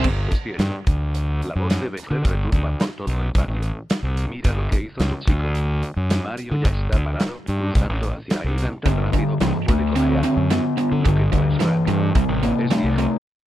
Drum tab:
CC |x-------|--------|--------|--------|
HH |-xxxxxxx|xxxxxxxx|xxxxxxxx|xxxxxxxx|
SD |--o---o-|--o---o-|--o---o-|--o---o-|
BD |oo-o----|oo--o---|oo-o----|oo--o---|

CC |--------|--------|
HH |xxxxxxxx|xxxxxxxx|
SD |--o---o-|--o---o-|
BD |oo-o----|oo--o---|